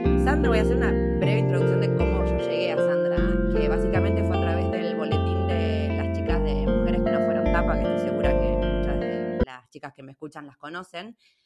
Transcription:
0.00 0.44 G3 medium
0.00 0.14 B3 medium
0.00 1.22 F4 medium
0.00 0.14 A4 medium
0.05 1.18 C2 loud
0.05 2.87 C3 medium
0.05 2.74 F3 medium
0.05 2.75 A#3 medium
0.05 2.75 D4 medium
0.05 0.41 G4 medium
0.43 1.61 F3 medium
0.43 1.18 A#4 loud
0.83 2.87 A#3 medium
1.22 1.97 C3 loud
1.22 1.99 D4 medium
1.54 1.61 A4 medium
1.60 2.39 F3 medium
1.60 2.23 A#4 medium
2.00 2.38 C2 loud
2.00 2.87 D4 medium
2.20 2.80 D5 loud
2.39 2.78 F3 medium
2.77 3.17 F3 medium
2.77 3.58 C5 loud
3.17 3.92 F1 loud
3.17 6.32 F3 medium
3.17 4.30 G3 medium
3.17 4.30 A3 soft
3.17 4.31 E4 medium
3.55 4.72 A3 medium
3.55 5.08 A4 medium
3.95 4.70 F2 loud
3.95 5.89 E4 medium
4.34 5.12 G4 medium
4.73 5.50 A3 medium
5.12 6.25 F2 loud
5.12 6.71 G4 medium
5.51 6.37 A3 medium
5.90 6.37 E4 medium
6.28 6.70 G1 loud
6.28 9.41 G2 medium
6.28 6.69 A#4 medium
6.67 7.05 F1 medium
6.67 7.84 F3 medium
6.67 7.21 A3 medium
6.67 7.21 A#3 soft
6.67 7.21 F4 medium
6.67 7.08 C5 medium
7.06 9.00 A#3 medium
7.06 7.87 E5 loud
7.46 7.83 G1 loud
7.46 8.23 D4 medium
7.84 8.62 F3 medium
7.84 8.21 D5 medium
8.23 8.99 G1 loud
8.23 9.44 D4 medium
8.23 8.98 C5 medium
8.62 9.40 F3 medium
9.02 9.44 A#3 medium
9.40 9.44 B4 loud

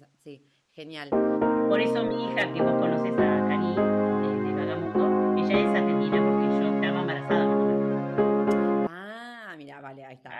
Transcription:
1.12 3.16 C3 medium
1.12 1.33 A#3 medium
1.12 3.16 A#3 medium
1.12 1.33 C4 medium
1.12 1.33 D#4 medium
1.12 3.16 D#4 medium
1.12 1.33 G4 medium
1.12 5.50 C5 medium
1.41 2.25 A#3 medium
1.41 2.25 C4 medium
1.41 2.25 D#4 medium
1.41 2.25 A#4 medium
2.59 3.18 A#3 medium
2.59 3.16 C4 medium
2.59 3.17 D#4 medium
2.59 3.18 G4 medium
3.18 5.51 G#2 medium
3.18 3.65 G#3 medium
3.18 8.87 G#3 medium
3.18 3.65 C4 medium
3.18 3.65 D#4 medium
3.18 3.65 F#4 medium
3.18 5.51 F#4 medium
3.77 4.60 G#3 medium
3.77 4.60 C4 medium
3.77 4.60 D#4 medium
3.77 4.60 G#4 medium
4.95 5.52 G#3 medium
4.95 5.54 C4 medium
4.95 5.54 D#4 medium
4.95 5.54 F#4 medium
5.53 8.87 C#3 medium
5.53 6.01 G#3 medium
5.53 6.01 C#4 medium
5.53 6.01 F4 medium
5.53 8.87 F4 medium
5.53 6.01 G#4 medium
5.53 7.87 C#5 medium
6.12 6.95 G#3 medium
6.12 6.95 C#4 medium
6.12 6.95 F4 medium
6.12 6.96 G#4 medium
7.29 7.92 G#3 medium
7.29 7.92 C#4 medium
7.29 7.92 F4 medium
7.29 7.92 G#4 medium
7.89 8.87 C5 medium
8.18 8.39 G#3 medium
8.18 8.39 C#4 medium
8.18 8.39 F4 medium
8.18 8.39 G#4 medium
8.47 8.87 G#3 medium
8.47 8.87 C#4 medium
8.47 8.87 F4 medium
8.47 8.87 G#4 medium

